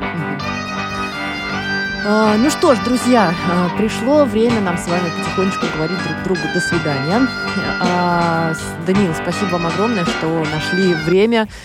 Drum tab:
HH |------|------|xxxxxx|xxxxxx|
SD |------|------|---o--|---o--|
BD |------|------|o-----|o-----|

HH |xxxxxx|
SD |---o--|
BD |o-----|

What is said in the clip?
Мгм. А, Ну что ж, друзья, а, пришло время нам с вами потихонечку говорить друг другу до свидания. А, Даниил, спасибо вам огромное, что нашли время